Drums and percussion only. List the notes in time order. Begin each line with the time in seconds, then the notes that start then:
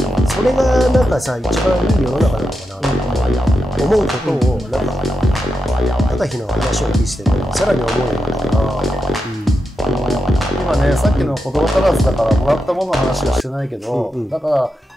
0.18 kick, open hi-hat
0.31 clap, open hi-hat
0.49 cross-stick, open hi-hat
0.81 cross-stick, open hi-hat
0.94 kick, open hi-hat
1.12 open hi-hat
1.26 cross-stick, open hi-hat
1.44 open hi-hat
1.57 clap, open hi-hat
1.76 open hi-hat
1.89 kick, open hi-hat
2.07 open hi-hat
2.21 kick, cross-stick, open hi-hat
2.39 open hi-hat
2.52 open hi-hat
2.55 open hi-hat
2.58 open hi-hat
2.61 open hi-hat
2.63 open hi-hat
2.68 open hi-hat
2.71 open hi-hat
2.84 clap, open hi-hat
3.02 cross-stick, open hi-hat
3.15 open hi-hat
3.33 open hi-hat
3.47 kick, open hi-hat
3.72 open hi-hat
3.79 cross-stick, open hi-hat
3.97 open hi-hat
4.10 clap, open hi-hat
4.28 open hi-hat
4.42 kick, open hi-hat
4.60 open hi-hat
4.73 open hi-hat
4.92 open hi-hat
5.05 open hi-hat
5.23 kick, open hi-hat
5.36 clap, open hi-hat
5.55 cross-stick, open hi-hat
5.68 open hi-hat
5.86 cross-stick, open hi-hat
5.99 kick, open hi-hat
6.18 open hi-hat
6.31 cross-stick, open hi-hat
6.49 open hi-hat
6.62 clap, open hi-hat
6.81 open hi-hat
6.94 kick, open hi-hat
7.12 open hi-hat
7.26 kick, cross-stick, open hi-hat
7.44 open hi-hat
7.51 open hi-hat
7.58 clap, open hi-hat
7.67 open hi-hat
7.89 clap, open hi-hat
8.07 cross-stick, open hi-hat
8.39 open hi-hat
8.52 kick, open hi-hat
8.70 open hi-hat
8.73 open hi-hat
8.77 open hi-hat
8.79 open hi-hat
8.82 open hi-hat
8.84 open hi-hat
8.93 cross-stick
9.02 open hi-hat
9.16 clap, open hi-hat
9.34 open hi-hat
9.47 kick, open hi-hat
9.66 open hi-hat
9.79 open hi-hat
9.97 open hi-hat
10.10 open hi-hat
10.29 kick
10.35 open hi-hat
10.42 clap, open hi-hat
10.60 cross-stick, open hi-hat
10.69 cross-stick
10.74 open hi-hat
10.80 cross-stick
10.92 cross-stick, open hi-hat
11.05 kick, open hi-hat
11.37 cross-stick, open hi-hat
11.55 open hi-hat
11.68 clap, open hi-hat
11.86 open hi-hat
11.99 kick, open hi-hat
12.18 open hi-hat
12.31 kick, cross-stick, open hi-hat
12.49 open hi-hat
12.81 open hi-hat
12.94 clap
13.03 open hi-hat
13.12 cross-stick, open hi-hat
13.26 open hi-hat